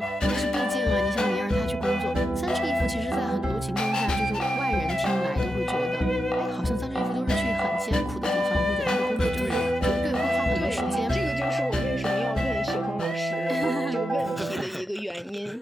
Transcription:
Already playing: nylon-string guitar G2, pan flute E5, quena E5
0.06 charango B4 D5 B5
0.20 nylon-string guitar G3 B3 D4, charango B4 D5 G5, pan flute D5, quena D5, bombo low
0.25 pan flute B4, charango B5
0.30 quena B4, pan flute D5
0.36 quena D5
0.53 charango B4 D5 G5 B5, pan flute D5, quena D5, bombo rim
0.71 charango B4 D5 B5
0.86 charango G4 B4 D5 G5 B5, bombo rim, bombo low
1.17 nylon-string guitar G3 B3 D4, pan flute B4, quena B4, charango B4 D5 G5, bombo rim
1.21 charango B5
1.36 charango B4 D5 B5
1.49 nylon-string guitar E2, charango E4 B4 E5, pan flute B4, quena B4, bombo low
1.53 charango G5
1.81 charango E4 B4 E5 G5, pan flute B4, quena B4, bombo rim
1.99 charango E4 B4 G5
2.14 nylon-string guitar G3 B3 E4, charango E4 G4 B4 E5 G5, quena D5, pan flute D5, bombo low
2.47 charango E4 B4 E5 G5, quena D#5, pan flute E5, bombo rim
2.58 quena E5
2.62 charango E4 B4 G5
2.78 charango E4 B4 E5 G5, bombo rim, bombo low
3.11 nylon-string guitar G3 B3 E4, charango E4 B4 E5 G5, bombo rim
3.28 charango E4 B4 G5
3.43 nylon-string guitar C3, charango E4 G4 C5 E5 G5, bombo low
3.75 charango E4 C5 E5 G5, quena G5, pan flute G5, bombo rim
3.92 charango E4 C5 G5, quena A5, pan flute A5
4.07 nylon-string guitar G3 C4 E4, charango E4 C5 E5 G5, pan flute G5, quena G5, bombo low
4.34 quena A5, pan flute A5
4.40 charango E4 C5 E5 G5, pan flute G5, quena G5, bombo rim
4.56 charango E4 C5 G5
4.72 charango E4 G4 C5 E5 G5, bombo rim, bombo low
4.89 pan flute E5, quena E5
5.03 nylon-string guitar G3 C4 E4, charango E4 C5 E5 G5, pan flute C5, quena C5, bombo rim
5.21 charango E4 C5 G5
5.36 nylon-string guitar B2, charango B4 D#5 F#5, quena B4, pan flute B4, bombo rim, bombo low
5.53 bombo rim
5.68 charango B4 D#5 F#5, bombo rim
5.85 charango D#5 F#5
6.00 nylon-string guitar F#3 B3 D#4, charango B4 D#5 F#5, bombo low
6.16 bombo rim
6.32 charango B4 D#5 F#5, bombo rim
6.48 charango D#5 F#5, bombo rim
6.64 charango B4 D#5 F#5, bombo low
6.95 nylon-string guitar F#3 B3 D#4, charango B4 D#5 F#5, bombo rim
7.12 charango D#5 F#5
7.27 nylon-string guitar G2, charango G4 B4 D5 G5 B5, quena E5, pan flute E5, bombo low
7.59 charango B4 D5 G5 B5, bombo rim
7.75 charango B4 D5 B5
7.90 nylon-string guitar G3 B3 D4, charango B4 D5 G5 B5, quena D5, pan flute D5, bombo low
8.23 charango B4 D5 G5 B5, quena D5, pan flute D5, bombo rim
8.39 charango B4 D5 B5
8.54 charango G4 B4 D5 G5 B5, bombo rim, bombo low
8.86 nylon-string guitar G3 B3 D4, charango B4 D5 G5 B5, quena B4, pan flute B4, bombo rim
9.03 charango B4 D5 B5
9.18 nylon-string guitar E2, charango E4 B4 E5 G5, quena B4, pan flute B4, bombo low
9.50 charango E4 B4 E5 G5, pan flute B4, quena B4, bombo rim
9.66 charango E4 B4 G5
9.81 nylon-string guitar G3 B3 E4, charango E4 G4 B4 E5 G5, pan flute D5, quena D5, bombo low
10.14 charango E4 B4 E5 G5, pan flute E5, quena E5, bombo rim
10.29 charango E4 B4 G5
10.46 charango E4 B4 E5 G5, bombo rim, bombo low
10.77 nylon-string guitar G3 B3 E4, charango E4 B4 E5 G5, bombo rim
10.93 charango E4 B4 G5
11.08 nylon-string guitar C3, charango E4 G4 C5 E5 G5, quena E5, pan flute E5, bombo low
11.41 charango E4 C5 E5 G5, bombo rim
11.57 charango E4 C5 G5
11.72 nylon-string guitar G3 C4 E4, charango E4 C5 E5 G5, pan flute D5, quena D5, bombo low
12.03 charango E4 C5 E5 G5, pan flute D5, quena D5, bombo rim
12.20 charango E4 C5 G5
12.35 charango E4 G4 C5 E5 G5, quena E5, pan flute E5, bombo rim, bombo low
12.67 nylon-string guitar G3 C4 E4, charango E4 C5 E5 G5, quena D5, pan flute D5, bombo rim
12.83 charango E4 C5 G5
12.99 nylon-string guitar E3, charango E4 B4 E5 G5, quena E5, pan flute E5
13.31 charango E4 B4 E5 G5
13.46 charango E4 B4 G5
13.62 nylon-string guitar B3 E4 G4, charango E4 G4 B4 E5 G5
13.94 charango E4 B4 E5 G5
14.10 charango E4 B4 G5
14.26 charango E4 B4 E5 G5, nylon-string guitar C5
14.41 nylon-string guitar D5
14.57 nylon-string guitar B3 E4 G4, charango E4 E5

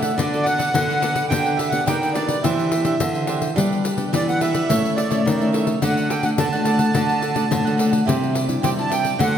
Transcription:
Already playing: nylon-string guitar A2 A3 E4 F#4, accordion E5
0.02 cavaquinho A4 D5 F#5, pandeiro
0.16 nylon-string guitar D3 B3 F#4 A4, cavaquinho D4 A4 B4, accordion D5, pandeiro
0.20 cavaquinho D5
0.34 nylon-string guitar B3 F#4 A4, pandeiro
0.43 cavaquinho D4 A4 B4, accordion F#5, pandeiro
0.47 cavaquinho D5
0.58 cavaquinho D4 A4 B4 D5, pandeiro
0.75 nylon-string guitar D3 B3 F#4 A4, pandeiro
0.88 cavaquinho A4 B4 D5, pandeiro
1.01 nylon-string guitar B3 F#4 A4, cavaquinho D4 A4 B4 D5, pandeiro
1.14 cavaquinho A4 B4 D5, pandeiro
1.28 nylon-string guitar D3 B3, cavaquinho D4 G4 B4 D5, accordion G5, pandeiro
1.33 nylon-string guitar D4 G4
1.46 pandeiro
1.56 cavaquinho D4 G4 B4 D5, accordion E5, pandeiro
1.69 nylon-string guitar B3, accordion F#5, pandeiro
1.73 nylon-string guitar D4 G4
1.86 nylon-string guitar D#3, cavaquinho D4 G4 B4 D5, accordion G5, pandeiro
2.01 cavaquinho G4 B4 D5, pandeiro
2.13 nylon-string guitar B3 D4 G4, cavaquinho D4 G4 B4 D5, accordion D5, pandeiro
2.28 cavaquinho G4 B4 D5, pandeiro
2.42 nylon-string guitar E3 C4 D4 G4, cavaquinho D4 G4 C5 E5, accordion E5, pandeiro
2.59 pandeiro
2.72 cavaquinho D4 G4 C5 E5, pandeiro
2.84 nylon-string guitar C4 D4 G4, cavaquinho D4 G4 C5 E5, pandeiro
2.99 nylon-string guitar D3 E3, pandeiro
3.14 cavaquinho G4 C5 E5, pandeiro
3.27 nylon-string guitar C4 D4 G4, cavaquinho D4 G4 C5 E5, pandeiro
3.40 cavaquinho G4 C5 E5, pandeiro
3.56 nylon-string guitar G3 B3 D4 G4, cavaquinho D4 G4 B4 D5, pandeiro
3.73 pandeiro
3.84 cavaquinho D4 G4 B4 D5, pandeiro
3.97 nylon-string guitar B3 D4 G4, pandeiro
4.13 nylon-string guitar D3 E3, cavaquinho D4 G4 B4 D5, accordion D5, pandeiro
4.27 nylon-string guitar B3 D4 G4, cavaquinho G4 B4 D5, accordion F#5, pandeiro
4.41 cavaquinho D4 G4 B4 D5, accordion E5, pandeiro
4.54 cavaquinho G4 B4 D5, pandeiro
4.69 nylon-string guitar A2 A3 C#4 E4, cavaquinho E4 A4 C#5 E5, pandeiro
4.85 pandeiro
4.96 cavaquinho E4 A4 C#5 E5, accordion D5, pandeiro
5.10 nylon-string guitar A3 C#4 E4, cavaquinho E4 A4 C#5 E5, pandeiro
5.26 nylon-string guitar D#3, pandeiro
5.40 nylon-string guitar A3 C#4, cavaquinho A4 C#5 E5, pandeiro
5.52 cavaquinho E4 A4 C#5 E5, pandeiro
5.67 cavaquinho A4 C#5 E5, pandeiro
5.82 nylon-string guitar D3 A3 D4 F#4, cavaquinho D4 A4 D5 F#5, accordion F#5, pandeiro
5.97 pandeiro
6.09 cavaquinho D4 A4 D5 F#5, accordion G5, pandeiro
6.23 nylon-string guitar A3 D4 F#4, accordion F#5, pandeiro
6.38 nylon-string guitar A2 D3, cavaquinho D4 A4 D5 F#5, accordion A5, pandeiro
6.52 nylon-string guitar A3 D4 F#4, cavaquinho A4 D5 F#5, pandeiro
6.65 cavaquinho D4 A4 D5 F#5, pandeiro
6.79 cavaquinho A4 D5 F#5, pandeiro
6.93 nylon-string guitar D3 A3 D4 F#4, cavaquinho D4 A4 D5 F#5, pandeiro
7.09 pandeiro
7.21 cavaquinho D4 A4 D5 F#5, pandeiro
7.34 nylon-string guitar A3 D4 F#4, cavaquinho D4 A4 D5 F#5, pandeiro
7.51 nylon-string guitar A2 D3, pandeiro
7.65 nylon-string guitar A3 D4 F#4, cavaquinho A4 D5 F#5, pandeiro
7.77 cavaquinho D4 A4 D5 F#5, pandeiro
7.91 cavaquinho A4 D5 F#5, pandeiro
8.06 nylon-string guitar C3 G3 D4 E4, cavaquinho E4 G4 C5 D5, pandeiro
8.23 pandeiro
8.33 cavaquinho E4 G4 C5 D5, pandeiro
8.47 nylon-string guitar G3 D4 E4, pandeiro
8.62 nylon-string guitar C3 G3, cavaquinho E4 G4 C5 D5, accordion G5, pandeiro
8.77 nylon-string guitar G3 D4 E4, cavaquinho G4 C5 D5, accordion A5, pandeiro
8.90 cavaquinho E4 G4 C5 D5, accordion G5, pandeiro
9.03 cavaquinho G4 C5 D5, pandeiro
9.18 nylon-string guitar D3 A3 C4 F#4, cavaquinho F#4 A4 C5 D5, accordion F#5, pandeiro
9.35 pandeiro

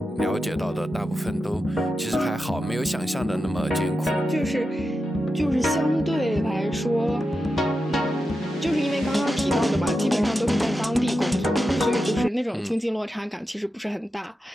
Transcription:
Already playing: analog synth pad D#3 F#3 G#3 B3 G#4
0.18 synth stab G#2 B3 D#4 F#4 A#4, high conga
0.56 high conga
0.68 high bongo
0.92 high conga
1.28 high conga
1.40 analog synth pad D#3 A#3 C#4 F#4, high bongo
1.53 low conga
1.65 high conga
1.77 synth stab C#4 D#4 F#4 A#4, low conga
2.13 synth stab C#4 D#4 F#4 D#5, high conga
2.49 high conga, low conga
2.85 high conga
3.22 high conga
3.35 high bongo
3.47 low conga
3.58 high bongo, high conga
3.70 synth stab C#4 D#4 F#4 A#4, low conga
4.06 synth stab C#4 D#4 F#4 A#4, high conga
4.43 high conga
4.79 high conga
5.15 high conga
5.27 analog synth pad G#4, high bongo, riser
5.40 low conga
5.52 high conga
5.63 synth stab C#4 D#4 F#4 A#4, low conga
6.00 high conga
6.36 high conga, low conga
6.73 high conga
7.08 high conga
7.21 high bongo
7.33 low conga
7.45 high bongo, high conga
7.57 synth stab C#4 D#4 F#4 A#4, low conga
7.93 synth stab C#4 D#4 F#4 A#4, high conga
8.30 high conga
8.42 high bongo
8.66 high conga
8.90 high bongo
9.02 high conga
9.14 analog synth pad D#3 F#3 G#3 B3 F#4, reed electric piano G#3, kick, closed hi-hat
9.26 snare
9.38 reed electric piano C#4, closed hi-hat, high conga
9.51 synth stab B3 D#4 F#4 A#4, snare, closed hi-hat, low conga
9.62 snare, closed hi-hat
9.75 low conga
9.87 synth stab B3 D#4 F#4 C#5, closed hi-hat, high conga
9.99 reed electric piano G#3, closed hi-hat
10.11 reed electric piano G#3, kick, closed hi-hat
10.23 snare, high conga
10.36 closed hi-hat
10.47 reed electric piano G#3, snare, closed hi-hat, low conga
10.60 snare, closed hi-hat, high conga
10.73 snare
10.84 kick, closed hi-hat
10.95 reed electric piano B3, kick, closed hi-hat, high conga
11.08 kick, closed hi-hat
11.20 snare
11.32 reed electric piano F#3, closed hi-hat, high conga
11.44 reed electric piano G#3, synth stab B3 D#4 F#4 A#4, kick, closed hi-hat, low conga
11.56 snare, closed hi-hat
11.69 reed electric piano C#4, snare, low conga
11.80 synth stab B3 D#4 F#4 A#4, kick, closed hi-hat, high conga
11.93 reed electric piano F#3, snare, closed hi-hat
12.05 closed hi-hat
12.17 reed electric piano B3, high conga

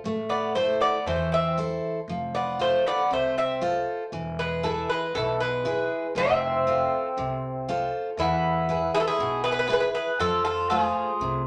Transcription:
0.04 upright bass A1, steel-string acoustic guitar A3
0.29 bouzouki B3 D5
0.55 bouzouki A3 C5, steel-string acoustic guitar E4 A4 C5
0.81 bouzouki B3 D5
1.06 upright bass E2, steel-string acoustic guitar E3, bouzouki A3 C5
1.32 bouzouki C4 E5
1.58 steel-string acoustic guitar E4 A4 C5
2.08 upright bass F1, steel-string acoustic guitar F3
2.35 bouzouki B3 D5
2.59 bouzouki A3 C5, steel-string acoustic guitar F4 A4 C5
2.87 bouzouki B3 D5
3.11 upright bass C2, steel-string acoustic guitar C3, bouzouki A3 C5
3.38 bouzouki C4 E5
3.61 steel-string acoustic guitar F4 A4 C5
4.12 upright bass E1, steel-string acoustic guitar E3
4.39 bouzouki G#3 B4
4.63 bouzouki E3 A4, steel-string acoustic guitar E4 G#4 B4
4.90 bouzouki G#3 B4
5.14 upright bass B1, steel-string acoustic guitar B2, bouzouki E3 A4
5.40 bouzouki G#3 B4
5.65 steel-string acoustic guitar E4 G#4 B4
6.15 upright bass F1, steel-string acoustic guitar F3, bouzouki C4 E5
6.67 steel-string acoustic guitar F4 A4 C5
7.17 upright bass C2, steel-string acoustic guitar C3
7.69 steel-string acoustic guitar F4 A4 C5
8.17 upright bass E2, steel-string acoustic guitar E3, bouzouki B3 E4
8.69 steel-string acoustic guitar E4 G#4 B4
8.95 bouzouki E4 G#4
9.00 bouzouki F4 A4
9.07 bouzouki E4 G#4
9.19 upright bass B1, steel-string acoustic guitar B2
9.44 bouzouki G#4 B4
9.51 bouzouki G#4 B4
9.59 bouzouki G#4 B4
9.66 steel-string acoustic guitar E4 G#4 B4, bouzouki G#4 B4
9.73 bouzouki G#4 B4
9.80 bouzouki G#4 B4
9.95 bouzouki G#4 B4
10.19 upright bass F2, steel-string acoustic guitar F3, bouzouki F4 A4
10.45 bouzouki F4 A4
10.70 steel-string acoustic guitar A3 F4 C5, bouzouki F4 G#4
11.20 upright bass C2, steel-string acoustic guitar C3

